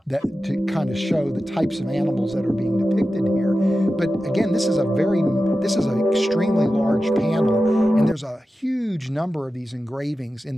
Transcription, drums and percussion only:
0.24 kick loud
0.24 closed hi-hat medium
0.41 closed hi-hat medium
0.58 closed hi-hat medium
0.76 closed hi-hat medium
0.93 closed hi-hat medium
1.10 kick medium
1.10 closed hi-hat medium
1.28 closed hi-hat medium
1.37 kick medium
1.37 closed hi-hat soft
1.45 closed hi-hat medium
1.63 kick loud
1.63 closed hi-hat medium
1.72 closed hi-hat soft
1.80 closed hi-hat medium
1.97 closed hi-hat medium
2.15 closed hi-hat medium
2.32 closed hi-hat medium
2.49 kick loud
2.49 closed hi-hat medium
2.67 closed hi-hat medium
2.76 closed hi-hat soft
2.84 closed hi-hat medium
3.01 kick loud
3.01 closed hi-hat medium
3.11 closed hi-hat soft
3.19 closed hi-hat medium
3.36 closed hi-hat medium
3.53 closed hi-hat medium
3.71 closed hi-hat medium
3.88 kick medium
3.88 closed hi-hat medium
4.05 closed hi-hat medium
4.14 kick medium
4.14 closed hi-hat soft
4.23 closed hi-hat medium
4.40 kick loud
4.40 closed hi-hat medium
4.49 closed hi-hat soft
4.57 closed hi-hat medium
4.66 closed hi-hat soft
4.75 closed hi-hat medium
4.92 closed hi-hat medium
5.09 closed hi-hat medium
5.27 kick loud
5.27 closed hi-hat medium
5.44 closed hi-hat medium
5.53 kick medium
5.53 closed hi-hat soft
5.61 closed hi-hat medium
5.71 closed hi-hat soft
5.79 kick loud
5.79 closed hi-hat medium
5.88 closed hi-hat soft
5.96 closed hi-hat medium
6.13 closed hi-hat medium
6.31 closed hi-hat medium
6.48 closed hi-hat medium
6.65 kick medium
6.65 closed hi-hat medium
6.83 closed hi-hat medium
6.92 kick medium
6.92 closed hi-hat soft
7.00 closed hi-hat medium
7.17 kick loud
7.17 closed hi-hat medium
7.27 closed hi-hat soft
7.35 closed hi-hat medium
7.52 closed hi-hat medium
7.70 closed hi-hat medium
7.87 closed hi-hat medium
8.04 kick medium
8.04 closed hi-hat medium

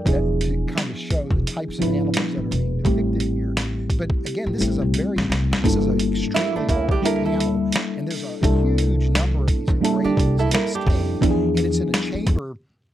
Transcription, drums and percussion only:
0.06 kick medium
0.06 closed hi-hat medium
0.41 closed hi-hat medium
0.78 snare medium
0.78 closed hi-hat medium
1.10 kick medium
1.10 closed hi-hat medium
1.31 kick medium
1.47 closed hi-hat medium
1.82 closed hi-hat medium
2.14 snare loud
2.14 closed hi-hat medium
2.52 closed hi-hat soft
2.85 kick loud
2.85 closed hi-hat medium
3.20 closed hi-hat medium
3.57 snare medium
3.57 closed hi-hat medium
3.90 kick medium
3.90 closed hi-hat medium
4.10 kick medium
4.26 closed hi-hat medium
4.62 closed hi-hat medium
4.94 closed hi-hat medium
5.18 snare medium
5.32 snare medium
5.32 closed hi-hat soft
5.53 snare medium
5.64 kick loud
5.64 closed hi-hat medium
5.99 closed hi-hat medium
6.36 snare loud
6.36 closed hi-hat medium
6.69 kick medium
6.69 closed hi-hat medium
6.89 kick loud
7.05 closed hi-hat medium
7.40 closed hi-hat medium
7.72 snare loud
7.72 closed hi-hat medium
8.11 open hi-hat soft
8.43 kick loud
8.43 closed hi-hat medium
8.78 closed hi-hat medium
9.15 snare loud
9.15 closed hi-hat medium
9.48 kick medium
9.48 closed hi-hat medium
9.68 kick medium
9.85 closed hi-hat medium
10.17 kick medium
10.17 closed hi-hat medium
10.51 snare loud
10.51 closed hi-hat medium
10.87 kick medium
10.87 open hi-hat soft
11.22 kick loud
11.22 closed hi-hat medium
11.57 closed hi-hat medium
11.94 snare loud
11.94 closed hi-hat medium
12.27 kick medium
12.27 closed hi-hat medium

